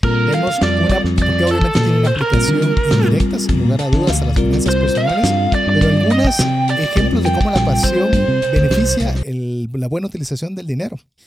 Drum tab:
CC |x---------------|----------------|----------------|----------------|
RD |--xxx-x-x-x-x-xx|x-xxx-x-x-xxx-x-|x-xxx-x-x-x-x-xx|x-xxx-x-x-xxx-x-|
HH |--p-p-p-p-p-p-p-|p-p-p-p-p-p-p-p-|p-p-p-p-p-p-p-p-|p-p-p-p-p-p-p-p-|
SD |----o--o----o---|----o------oo--o|----o------oo--o|----o------oo--o|
BD |o-----o-o--o----|o--o--o-o--o--o-|------o-o--o----|o--o--o-o--o----|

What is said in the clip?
ya vemos una, porque obviamente tiene una aplicación indirecta, sin lugar a dudas, a las finanzas personales, pero algunos ejemplos de cómo la pasión beneficia la buena utilización del dinero.